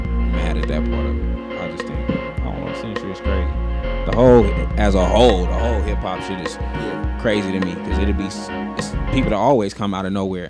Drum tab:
SD |----r-------r---|----r-------r---|----r-------r---|----r-------r---|
CG |--------------O-|------------OO-O|--------------O-|------------OO-O|
BD |o------------o--|o------------o--|o------------o--|o------------o--|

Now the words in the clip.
mad at that part of it. I just think I don't know. This industry is crazy. The whole as a whole, the whole hip hop shit is Yeah. crazy to me because it'll be it's people that always come out of nowhere.